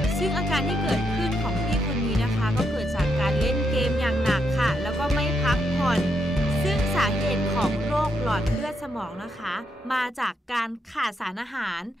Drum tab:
CC |----------------|----------------|--------x-------|
RD |x-x-x-x-x-x-x-x-|x-x-x-x-x-x-x-x-|x-x-x-x---------|
SD |----o--o----o---|----o--o----o---|-o--o--o--------|
BD |o-------o-o---o-|o-------o-o---o-|o-------o-------|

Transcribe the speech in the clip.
ซึ่งอาการที่เกิดขึ้นของพี่คนนี้นะคะ ก็เกิดจากการเล่นเกมอย่างหนักค่ะ แล้วก็ไม่พักผ่อนซึ่งสาเหตุของโรคหลอดเลือดสมองนะคะมาจากการขาดสารอาหาร